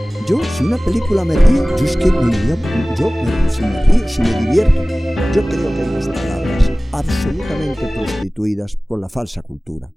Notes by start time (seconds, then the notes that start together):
Already playing: G#2 D4 F#4 G#4
0.10 ride
0.15 C5
0.39 E2 G#3 D4 F#4, snare, ride
0.46 D5
0.73 C5, ride
1.01 B4, ride
1.07 C5
1.35 D2 D3 E3 F#3 C4 E4 F#4 C5 D5, kick, ride
1.68 C5, ride
1.99 E4 C5, ride
2.31 E2 F#3 C4 E4, snare, ride
2.63 D3 F#3 C4 E4 G#4, ride
2.68 A4
2.96 E4 A4, ride
3.27 C2 D3 F#3 C4 E4 A4, kick, ride
3.57 F#3 C4 E4, ride
3.62 D4 F#4
3.92 D4 F#4, ride
4.21 E2 F#3 C4 D4 E4 F#4, ride
4.25 snare
4.56 C4 E4, ride
4.87 C4 E4, ride
5.17 A1 A2 C#3 G3 B3 C#4 G4 B4, kick, ride
5.22 E4
5.47 D#4
5.52 E4, ride
5.83 ride
6.12 B1 G3 B3 C#4, snare, ride
6.43 A2 C#3 G3 B3 C#4
6.47 ride
6.78 ride
7.08 G1 A2 G3 B3 C#4, kick, ride
7.39 G3 B3 C#4 B4, ride
7.43 G4 C5
7.74 E4 A4, ride
8.02 C#4 G#4
8.06 A1 G3 B3 A4, snare, ride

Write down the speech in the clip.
yo, si una película me ríe, yo es que me iría, yo, me- si me río, si me divierto. Yo creo que hay dos palabras absolutamente prostituidas por la falsa cultura.